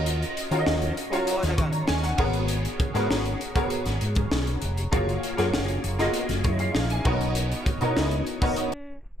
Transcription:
0.00 0.23 D#2 loud
0.00 0.40 C#4 medium
0.00 0.40 F4 medium
0.00 0.40 F#4 medium
0.00 0.40 A#4 medium
0.00 0.40 D#5 loud
0.06 closed hi-hat loud
0.22 closed hi-hat medium
0.37 closed hi-hat medium
0.51 0.63 D#3 medium
0.51 1.03 C#4 medium
0.51 1.03 F4 medium
0.51 1.03 F#4 medium
0.51 1.03 A#4 medium
0.51 0.58 C#5 medium
0.51 closed hi-hat soft
0.59 1.07 D#5 loud
0.66 0.90 D#2 medium
0.66 snare loud
0.82 closed hi-hat medium
0.97 closed hi-hat medium
1.12 2.15 C#4 medium
1.12 2.15 F4 medium
1.12 2.15 F#4 medium
1.12 2.15 A#4 medium
1.12 2.15 C#5 loud
1.12 closed hi-hat medium
1.27 closed hi-hat medium
1.43 1.55 D#2 medium
1.43 snare soft
1.43 closed hi-hat medium
1.58 1.82 D#3 loud
1.58 1.72 C#6 medium
1.58 kick loud
1.58 closed hi-hat medium
1.72 1.87 A#5 medium
1.72 closed hi-hat medium
1.87 2.12 D#2 loud
1.87 2.02 G#5 medium
1.87 snare loud
2.03 2.32 F#5 medium
2.03 snare soft
2.03 closed hi-hat medium
2.17 2.66 G#1 loud
2.17 2.82 B3 medium
2.17 2.82 F#4 medium
2.17 2.83 G#4 medium
2.17 2.83 A#4 medium
2.17 2.83 C#5 loud
2.17 kick loud
2.17 crash medium
2.33 closed hi-hat medium
2.48 closed hi-hat loud
2.65 closed hi-hat soft
2.80 kick loud
2.80 closed hi-hat medium
2.94 3.07 G#2 loud
2.94 3.46 B3 medium
2.94 3.46 F#4 medium
2.94 3.46 G#4 medium
2.94 3.46 A#4 medium
2.94 3.46 C#5 medium
2.94 snare soft
2.94 closed hi-hat soft
3.10 3.34 G#1 medium
3.10 snare loud
3.26 closed hi-hat medium
3.41 closed hi-hat medium
3.55 4.58 B3 medium
3.55 4.58 F#4 medium
3.55 4.58 G#4 medium
3.55 4.59 A#4 medium
3.55 4.59 C#5 medium
3.55 kick loud
3.55 closed hi-hat soft
3.70 closed hi-hat medium
3.86 3.98 G#1 loud
3.86 snare soft
3.86 closed hi-hat medium
4.01 4.25 G#2 loud
4.01 closed hi-hat medium
4.15 kick loud
4.15 closed hi-hat medium
4.32 4.55 B1 medium
4.32 snare loud
4.47 closed hi-hat medium
4.62 4.85 F1 loud
4.62 closed hi-hat medium
4.77 closed hi-hat medium
4.91 5.16 F#1 loud
4.91 5.31 A#3 medium
4.91 5.31 F4 medium
4.91 5.31 F#4 medium
4.91 5.31 G#4 medium
4.91 5.31 C#5 medium
4.91 kick loud
4.91 closed hi-hat loud
5.09 closed hi-hat soft
5.23 closed hi-hat medium
5.37 5.50 F#2 medium
5.37 5.89 A#3 medium
5.37 5.89 F4 medium
5.37 5.89 F#4 medium
5.37 5.89 G#4 medium
5.37 5.90 C#5 medium
5.37 snare soft
5.37 closed hi-hat soft
5.54 5.77 F#1 medium
5.54 snare loud
5.68 closed hi-hat medium
5.84 6.07 F#1 medium
5.84 closed hi-hat medium
5.99 7.02 A#3 medium
5.99 7.02 F4 medium
5.99 7.02 F#4 medium
5.99 7.02 G#4 medium
5.99 6.45 D#5 medium
5.99 snare soft
5.99 closed hi-hat medium
6.14 closed hi-hat medium
6.29 6.41 F#1 loud
6.29 snare soft
6.29 closed hi-hat medium
6.44 6.68 F#2 medium
6.44 6.59 C#5 medium
6.44 kick loud
6.44 closed hi-hat medium
6.59 6.89 F5 medium
6.59 closed hi-hat medium
6.75 6.98 A#1 medium
6.75 snare loud
6.90 7.19 G#5 medium
6.90 closed hi-hat medium
7.05 7.52 B1 loud
7.05 7.69 B3 medium
7.05 7.69 D#4 medium
7.05 7.70 F#4 medium
7.05 7.70 A#4 medium
7.05 7.70 C#5 loud
7.05 kick loud
7.05 crash medium
7.21 closed hi-hat medium
7.35 closed hi-hat loud
7.52 closed hi-hat medium
7.66 kick medium
7.66 closed hi-hat medium
7.81 7.93 B2 medium
7.81 8.33 B3 medium
7.81 8.33 D#4 medium
7.81 8.33 F#4 medium
7.81 8.33 A#4 medium
7.81 8.33 C#5 medium
7.81 closed hi-hat soft
7.97 8.20 C#2 medium
7.97 snare loud
8.11 closed hi-hat medium
8.27 closed hi-hat medium
8.41 8.74 B3 medium
8.41 8.74 D#4 medium
8.41 8.74 F#4 medium
8.41 8.74 A#4 medium
8.41 8.74 C#5 loud
8.41 kick loud
8.41 closed hi-hat soft
8.56 closed hi-hat medium

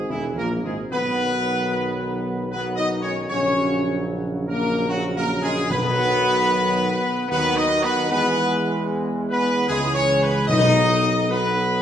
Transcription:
0.09 0.35 E1 medium
0.09 0.37 E2 medium
0.09 0.35 E3 medium
0.09 0.23 E4 medium
0.36 0.65 A#1 medium
0.36 0.49 A#2 medium
0.36 0.63 A#3 medium
0.36 0.49 A#4 medium
0.63 0.89 G#1 medium
0.63 0.77 G#2 medium
0.63 0.77 G#3 medium
0.63 0.77 G#4 medium
0.90 3.26 B1 medium
0.90 2.47 D#3 medium
0.90 2.47 F#3 medium
0.90 2.47 B3 loud
0.90 2.47 B4 loud
2.50 3.26 D#3 medium
2.50 3.26 F#3 medium
2.50 2.77 B3 medium
2.50 2.62 B4 loud
2.75 3.02 D#4 medium
2.75 2.88 D#5 loud
3.02 3.16 C#4 medium
3.02 3.15 C#5 loud
3.29 5.73 A#1 medium
3.29 4.89 C#3 medium
3.29 4.86 F#3 medium
3.29 4.07 C#4 loud
3.29 4.06 C#5 loud
4.49 4.87 A#3 medium
4.49 4.87 A#4 loud
4.89 5.67 C#3 medium
4.89 5.02 F#3 loud
4.89 5.67 F#3 medium
4.89 5.02 F#4 loud
5.16 5.28 A#3 loud
5.16 5.42 A#4 loud
5.42 5.69 G#3 loud
5.42 5.68 G#4 loud
5.70 7.14 B1 medium
5.70 6.86 B2 loud
5.70 7.13 D#3 medium
5.70 7.13 F#3 loud
5.70 7.26 B3 loud
5.70 7.26 B4 loud
7.28 7.79 D#2 medium
7.28 8.06 D#3 loud
7.28 8.06 F#3 medium
7.28 7.54 B3 loud
7.28 7.55 B4 loud
7.56 7.81 D#4 loud
7.56 7.83 D#5 loud
7.83 8.08 B3 loud
7.83 8.09 B4 loud
8.09 9.71 E2 medium
8.09 9.67 E3 loud
8.09 9.67 G#3 loud
8.09 8.86 B3 loud
8.09 8.86 B4 loud
9.30 9.67 B3 loud
9.30 9.67 B4 loud
9.68 10.49 C#2 medium
9.68 10.46 E3 medium
9.68 10.45 G#3 medium
9.68 9.83 G#3 loud
9.68 9.94 G#4 loud
9.94 10.22 C#4 medium
9.94 10.20 C#5 loud
10.22 10.37 B3 medium
10.22 10.50 B4 loud
10.47 11.81 B1 medium
10.47 11.68 B2 loud
10.47 11.29 F#3 medium
10.47 11.27 B3 medium
10.47 11.26 D#5 loud
10.52 11.28 D#4 loud
11.30 11.81 F#3 medium
11.30 11.81 B3 medium
11.30 11.81 B3 loud
11.30 11.81 B4 loud

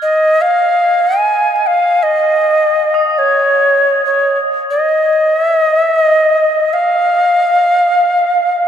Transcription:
0.00 0.43 D#5 medium
0.00 6.75 F6 soft
0.00 6.78 G#6 soft
0.41 1.19 F5 medium
1.18 1.56 G#5 medium
1.56 1.68 G#5 medium
1.67 2.04 F5 medium
2.03 3.20 D#5 medium
2.94 8.68 D#6 soft
3.18 4.04 C#5 medium
4.06 4.39 C#5 medium
4.71 5.41 D#5 medium
5.41 5.60 E5 medium
5.60 5.80 D#5 medium
5.80 5.99 E5 medium
5.99 6.75 D#5 medium
6.73 8.68 F5 medium

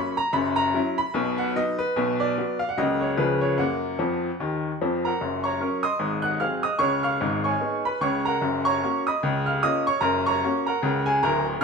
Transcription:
0.00 0.16 F#3 soft
0.00 0.17 A#3 soft
0.00 0.17 C#4 medium
0.00 0.17 B5 medium
0.17 0.34 A#5 loud
0.33 0.68 F#1 medium
0.33 0.68 F#2 medium
0.33 0.57 B5 medium
0.56 0.98 A#5 medium
0.74 0.97 F#3 medium
0.74 0.97 C#4 medium
0.74 0.97 E4 medium
0.98 1.39 B5 medium
1.14 1.49 B1 medium
1.14 1.49 B2 medium
1.38 1.55 F#5 medium
1.56 1.78 F#3 soft
1.56 1.78 B3 soft
1.56 1.79 D#4 medium
1.56 1.80 D#5 loud
1.79 2.19 B4 loud
1.96 2.31 B1 medium
1.96 2.31 B2 medium
2.20 2.60 D5 medium
2.38 2.60 F#3 soft
2.38 2.60 B3 medium
2.38 2.60 F#4 medium
2.59 2.68 F5 medium
2.69 2.77 F#5 medium
2.77 3.12 C#2 medium
2.77 3.12 C#3 medium
2.77 3.00 F#3 soft
2.77 3.00 A#3 soft
2.77 3.01 F#4 soft
2.77 3.01 D#5 medium
3.01 3.18 C#5 medium
3.17 3.52 C#2 medium
3.17 3.52 C#3 medium
3.17 3.40 F3 soft
3.17 3.40 C#4 soft
3.17 3.40 G#4 soft
3.17 3.41 B4 medium
3.41 3.58 C#5 medium
3.57 3.90 F#2 medium
3.57 3.91 A#3 medium
3.57 4.79 F#5 medium
3.99 4.29 F2 medium
3.99 4.29 F3 medium
4.40 4.70 D#2 medium
4.40 4.70 D#3 medium
4.81 5.11 F2 medium
4.81 5.11 F3 medium
5.05 5.42 A#4 soft
5.05 5.42 F#5 soft
5.05 5.44 A#5 medium
5.21 5.55 F#1 medium
5.21 5.54 F#2 medium
5.44 5.81 C#5 medium
5.44 5.81 A#5 soft
5.44 5.83 C#6 medium
5.60 5.82 F#3 soft
5.60 5.82 C#4 soft
5.60 5.83 A#4 medium
5.83 6.21 D#5 medium
5.83 6.21 C6 medium
5.83 6.23 D#6 medium
5.99 6.34 G#1 medium
5.99 6.34 G#2 medium
6.22 6.39 F#5 medium
6.22 6.39 F#6 medium
6.40 6.62 F#3 soft
6.40 6.62 C4 soft
6.40 6.63 G#4 soft
6.40 6.62 F5 medium
6.40 6.63 F6 medium
6.63 6.79 D#5 medium
6.63 6.80 D#6 medium
6.79 7.12 C#2 medium
6.79 7.12 C#3 medium
6.79 7.02 C#5 medium
6.79 7.03 C#6 medium
7.03 7.41 F5 medium
7.03 7.41 C#6 medium
7.03 7.43 F6 medium
7.21 7.53 G#1 medium
7.21 7.53 G#2 medium
7.44 7.82 C#5 medium
7.44 7.82 G#5 medium
7.44 7.84 C#6 medium
7.61 7.83 B3 soft
7.61 7.83 D#4 soft
7.61 7.83 G#4 soft
7.85 8.01 B4 medium
7.85 8.01 B5 medium
8.01 8.33 C#2 medium
8.01 8.33 C#3 medium
8.01 8.23 C#5 medium
8.01 8.24 C#6 medium
8.25 8.63 A#4 medium
8.25 8.63 F#5 medium
8.25 8.64 A#5 medium
8.41 8.75 F#1 medium
8.41 8.75 F#2 medium
8.65 9.02 C#5 medium
8.65 9.02 A#5 medium
8.65 9.05 C#6 medium
8.83 9.04 A#3 soft
8.83 9.05 C#4 soft
8.83 9.05 F#4 soft
9.07 9.44 D#5 medium
9.07 9.43 B5 medium
9.07 9.45 D#6 medium
9.23 9.56 C#2 medium
9.23 9.56 C#3 medium
9.46 9.62 F5 medium
9.46 9.62 F6 medium
9.63 9.84 A#3 soft
9.63 9.85 C#4 medium
9.63 9.85 F4 medium
9.63 9.84 D#5 medium
9.63 9.85 D#6 medium
9.87 10.02 C#5 medium
9.87 10.02 C#6 medium
10.01 10.35 F#1 medium
10.01 10.35 F#2 medium
10.01 10.24 A#4 medium
10.01 10.24 A#5 medium
10.26 10.64 C#5 medium
10.26 10.64 A#5 medium
10.26 10.65 C#6 medium
10.44 10.66 A#3 soft
10.44 10.66 C#4 medium
10.44 10.66 F#4 medium
10.66 11.04 A#4 medium
10.66 11.04 F#5 medium
10.66 11.06 A#5 medium
10.83 11.16 C#2 medium
10.83 11.16 C#3 medium
11.06 11.21 G#4 medium
11.06 11.22 G#5 medium
11.23 11.54 D1 medium
11.23 11.55 D2 medium
11.23 11.45 A#4 medium
11.23 11.45 A#5 medium

